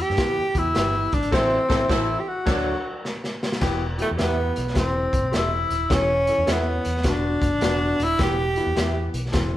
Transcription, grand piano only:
0.18 0.39 E3 medium
0.18 0.39 B3 medium
0.18 0.39 G4 medium
0.55 0.66 E3 medium
0.55 0.67 B3 medium
0.55 0.67 G4 medium
0.75 1.15 E3 medium
0.75 1.15 B3 medium
0.75 1.15 G4 medium
1.32 1.58 E3 medium
1.32 1.58 C4 loud
1.32 1.58 A4 medium
1.69 1.83 E3 medium
1.69 1.83 C4 loud
1.69 1.83 A4 loud
1.89 2.15 E3 medium
1.89 2.15 C4 medium
1.89 2.15 A4 medium
2.46 2.72 F#3 loud
2.46 2.72 D4 loud
2.46 2.72 A4 loud
3.61 3.82 E3 loud
3.61 3.82 B3 medium
3.61 3.82 G4 loud
3.98 4.09 E3 medium
3.98 4.09 B3 medium
3.98 4.10 G4 medium
4.18 4.58 E3 medium
4.18 4.58 B3 medium
4.18 4.58 G4 medium
4.74 5.14 E3 medium
4.74 5.14 C4 medium
4.74 5.15 A4 medium
5.32 5.72 E3 medium
5.32 5.72 C4 medium
5.32 5.72 A4 medium
5.90 6.11 E3 medium
5.90 6.11 C#4 medium
5.90 6.11 A4 loud
6.29 6.39 E3 medium
6.29 6.39 C#4 medium
6.29 6.39 A4 medium
6.47 6.87 E3 medium
6.47 6.87 C#4 medium
6.47 6.87 A4 medium
7.05 7.44 D3 medium
7.05 7.45 B3 medium
7.05 7.45 F#4 medium
7.61 8.01 D3 medium
7.61 8.01 B3 medium
7.61 8.01 F#4 medium
8.19 8.40 E3 loud
8.19 8.40 B3 medium
8.19 8.40 G4 loud
8.57 8.68 E3 medium
8.57 8.68 B3 medium
8.57 8.68 E4 medium
8.76 9.15 E3 medium
8.76 9.16 B3 medium
8.76 9.16 G4 medium
9.32 9.57 E3 medium
9.32 9.57 C4 medium
9.32 9.57 A4 medium

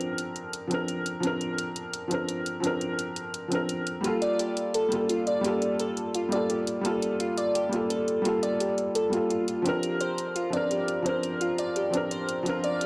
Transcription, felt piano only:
0.00 0.67 F3 medium
0.00 0.70 C4 medium
0.00 0.72 D4 medium
0.00 0.74 A#4 loud
0.67 1.19 F3 medium
0.67 1.21 C4 medium
0.72 1.22 D4 medium
0.72 1.23 A#4 medium
1.20 2.06 F3 medium
1.20 2.08 C4 medium
1.25 2.10 D4 medium
1.25 2.11 A#4 loud
2.08 2.59 F3 medium
2.08 2.61 C4 medium
2.12 2.62 D4 medium
2.12 2.63 A#4 medium
2.60 3.47 F3 medium
2.60 3.49 C4 medium
2.65 3.50 D4 medium
2.65 3.51 A#4 loud
3.48 4.00 F3 medium
3.48 4.01 C4 medium
3.52 4.03 D4 medium
3.52 4.04 A#4 medium
4.01 4.87 G3 medium
4.01 4.89 A#3 medium
4.05 4.90 F4 medium
4.05 4.91 A4 loud
4.88 5.40 G3 medium
4.88 5.42 A#3 medium
4.93 5.43 F4 medium
4.93 5.44 A4 medium
5.41 6.27 G3 medium
5.41 6.29 A#3 medium
5.45 6.31 F4 medium
5.45 6.32 A4 loud
6.29 6.80 G3 medium
6.29 6.82 A#3 medium
6.33 6.83 F4 medium
6.33 6.84 A4 medium
6.81 7.67 G3 medium
6.81 7.70 A#3 medium
6.86 7.71 F4 medium
6.86 7.72 A4 loud
7.69 8.20 G3 medium
7.69 8.22 A#3 medium
7.74 8.24 F4 medium
7.74 8.25 A4 medium
8.22 9.08 G3 medium
8.22 9.10 A#3 medium
8.26 9.11 F4 medium
8.26 9.12 A4 loud
9.10 9.62 G3 medium
9.10 9.63 A#3 medium
9.14 9.64 F4 medium
9.14 9.65 A4 medium
9.62 10.49 F3 medium
9.62 10.51 C4 medium
9.66 10.52 D4 medium
9.66 10.53 A#4 loud
10.50 11.01 F3 medium
10.50 11.03 C4 medium
10.54 11.04 D4 medium
10.54 11.05 A#4 medium
11.02 11.89 F3 medium
11.02 11.91 C4 medium
11.07 11.92 D4 medium
11.07 11.93 A#4 loud
11.90 12.41 F3 medium
11.90 12.44 C4 medium
11.95 12.45 D4 medium
11.95 12.46 A#4 medium
12.43 12.85 F3 medium
12.43 12.85 C4 medium
12.47 12.85 D4 medium
12.47 12.85 A#4 loud

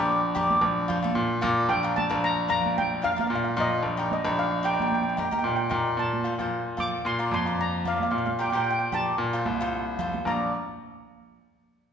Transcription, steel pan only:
1.69 1.97 G5 loud
1.96 2.08 A5 loud
2.24 2.49 A#5 loud
2.50 2.75 A#5 loud
2.78 3.02 G5 medium
3.04 3.11 F5 loud
3.12 3.20 F5 medium
3.21 3.26 F5 medium
3.27 3.34 F5 medium
3.35 3.43 F5 medium
3.44 3.50 F5 medium
3.60 4.12 D#5 loud
4.13 4.39 D#5 medium
4.39 4.65 F5 medium
4.65 4.72 G5 medium
4.74 4.80 G5 medium
4.82 4.87 G5 medium
4.88 4.93 G5 medium
4.94 5.02 G5 medium
5.03 5.08 G5 medium
5.09 5.16 G5 medium
5.17 5.24 G5 soft
5.25 5.32 G5 medium
5.34 5.38 G5 medium
5.39 5.46 G5 medium
5.47 5.54 G5 medium
5.56 5.62 G5 medium
5.99 6.81 A5 medium
6.80 7.06 D6 medium
7.06 7.18 C6 loud
7.34 7.58 C6 loud
7.61 7.87 A#5 medium
7.88 7.95 F5 medium
7.97 8.02 F5 medium
8.03 8.09 F5 medium
8.11 8.17 F5 medium
8.18 8.25 F5 medium
8.26 8.32 F5 medium
8.41 8.48 G5 medium
8.50 8.56 G5 medium
8.57 8.63 G5 medium
8.64 8.69 G5 medium
8.71 8.78 G5 medium
8.79 8.85 G5 medium
8.94 9.96 A5 medium
10.27 10.51 A#5 medium

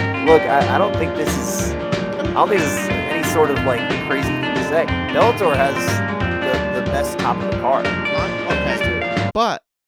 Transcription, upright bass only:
0.00 0.15 G#2 loud
0.28 0.48 A#2 medium
0.48 muted upright bass stroke medium
0.61 0.80 G2 medium
0.81 muted upright bass stroke medium
0.94 1.13 F2 medium
1.14 muted upright bass stroke medium
1.27 1.46 D#2 loud
1.59 1.79 D2 medium
1.80 muted upright bass stroke medium
1.92 2.11 A#1 loud
2.12 muted upright bass stroke medium
2.25 2.44 G#1 medium
2.58 2.77 F#1 loud
2.78 muted upright bass stroke medium
2.90 3.10 F1 medium
3.11 muted upright bass stroke medium
3.23 3.43 G1 medium
3.56 3.76 A1 medium
3.77 muted upright bass stroke medium
3.90 4.09 A#1 medium
4.10 muted upright bass stroke medium
4.23 4.42 C2 medium
4.43 muted upright bass stroke soft
4.56 4.75 D#2 medium
4.76 muted upright bass stroke soft
4.88 5.08 F2 medium
5.09 muted upright bass stroke medium
5.22 5.41 A2 loud
5.42 muted upright bass stroke medium
5.54 5.74 A#2 medium
5.75 muted upright bass stroke medium
5.87 6.07 G#2 medium
6.08 muted upright bass stroke medium
6.20 6.40 F2 medium
6.53 6.73 D#2 loud
6.74 muted upright bass stroke medium
6.86 7.06 D2 medium
7.07 muted upright bass stroke medium
7.19 7.39 A#1 medium
7.52 7.71 G#1 medium
7.84 8.04 F1 medium
8.18 8.37 A#1 medium
8.38 muted upright bass stroke medium
8.50 8.70 D2 medium
8.71 muted upright bass stroke medium
8.83 9.03 F2 medium
9.16 9.31 G#2 loud

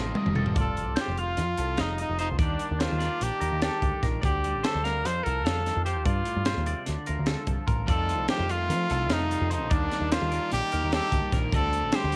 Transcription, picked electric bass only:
0.00 0.13 A1 medium
0.26 0.51 F1 loud
0.56 0.87 F1 loud
0.87 0.96 C2 medium
1.08 1.39 F1 medium
1.37 1.54 F2 medium
1.58 1.80 C2 loud
1.79 2.03 F1 medium
2.09 2.33 F1 medium
2.31 2.38 D2 medium
2.38 2.55 D#2 loud
2.71 2.87 D#2 medium
2.92 3.08 D#2 medium
3.21 3.30 A#1 medium
3.42 3.50 D#2 medium
3.52 3.68 D#2 medium
3.82 3.90 D2 loud
4.03 4.19 A#1 medium
4.23 4.54 D2 loud
4.54 4.62 A1 medium
4.75 5.05 D2 medium
5.05 5.21 F2 medium
5.26 5.46 C2 loud
5.46 5.70 F2 medium
5.76 5.98 F2 medium
5.98 6.05 D#2 medium
6.06 6.22 G2 loud
6.36 6.53 G2 medium
6.57 6.73 D#2 loud
6.88 6.96 D2 loud
7.09 7.16 D2 medium
7.19 7.35 D2 medium
7.47 7.56 C2 medium
7.68 7.84 A1 medium
7.88 8.19 F2 loud
8.19 8.27 C2 medium
8.39 8.71 F2 medium
8.70 8.86 F3 medium
8.91 9.11 C2 loud
9.11 9.35 F2 medium
9.41 9.62 F2 medium
9.62 9.70 A#1 medium
9.71 9.87 D#2 loud
10.01 10.17 D#2 medium
10.22 10.38 D#2 loud
10.53 10.60 A#1 loud
10.74 10.81 D#2 loud
10.84 10.99 D#2 medium
11.12 11.20 D2 medium
11.32 11.49 A#1 medium
11.53 11.83 D2 loud
11.83 11.91 A1 medium
12.04 12.16 D2 medium

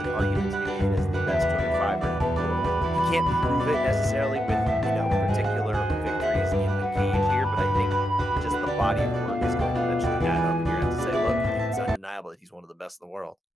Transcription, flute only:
1.27 1.85 E5 medium
1.89 1.96 F#5 medium
2.20 2.27 A5 medium
2.50 3.70 B5 loud
3.74 4.37 E5 medium
4.36 4.69 F#5 medium
4.68 4.83 E5 medium
4.84 4.97 F#5 medium
4.98 5.30 G5 medium
5.29 5.46 G#5 medium
5.45 5.59 F5 medium
5.60 5.66 F#5 medium
5.74 6.17 G#5 loud
6.21 6.53 E5 medium
6.82 7.15 F#5 medium
7.14 7.45 A5 loud
7.44 8.66 B5 loud
8.66 8.95 D5 medium
8.98 9.05 D5 medium
9.28 9.57 F5 medium
9.60 9.66 G5 medium
9.77 10.05 F5 medium
10.04 10.20 G5 medium
10.21 10.82 G#5 medium
11.12 11.75 E5 medium
11.73 11.96 F#5 loud

